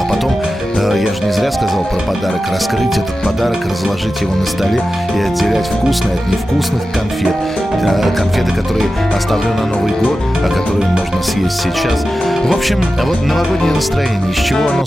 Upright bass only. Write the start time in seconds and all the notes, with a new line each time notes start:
Already playing: A#1
0.28 D#2
0.59 A1
0.74 G#1
1.52 D#2
1.99 E2
2.76 A1
3.08 C#2
3.23 D2
4.00 D2
4.47 F2
5.24 C2
5.55 C2
5.70 A#1
6.48 F2
6.94 D#2
7.71 A#1
8.02 G1
8.18 F1
8.95 G1
9.41 D2
10.19 A#1
10.50 G1
10.65 F1
11.43 G1
11.89 D2
12.66 A#1
12.98 G1
13.13 F1
13.90 G1
14.37 D2